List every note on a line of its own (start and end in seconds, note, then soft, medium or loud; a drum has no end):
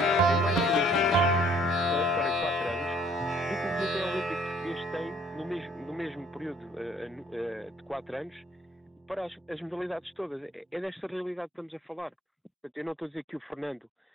0.00 0.90 F2 medium
0.00 1.13 C3 medium
0.00 0.39 F3 medium
0.00 0.19 G3 medium
0.00 tabla te medium
0.10 0.27 F4 soft
0.19 0.37 F3 medium
0.19 tabla na loud
0.19 tabla ge loud
0.28 0.36 F4 soft
0.37 1.64 F3 medium
0.37 0.45 F4 soft
0.46 0.64 F4 soft
0.56 0.76 A#3 loud
0.56 tabla ke medium
0.65 0.83 F4 soft
0.73 0.93 G#3 loud
0.73 tabla te medium
0.84 1.02 F4 soft
0.91 2.67 F2 medium
0.91 1.11 G3 loud
0.96 tabla te medium
1.04 1.21 F4 soft
1.12 3.20 C3 medium
1.12 2.60 F3 medium
1.12 tabla na loud
1.12 tabla ge loud
1.64 2.16 F3 medium
2.16 3.70 F3 medium
2.67 9.82 F2 medium
3.20 10.35 C3 medium
3.70 10.71 F3 medium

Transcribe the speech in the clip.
tem mais financiamento para, para quatro anos do que o Comitê Olímpico Português tem no mesmo, no mesmo período uh, uh, de quatro anos para as, as modalidades todas. É, é, desta realidade que estamos a falar. Eu não estou a dizer que o Fernando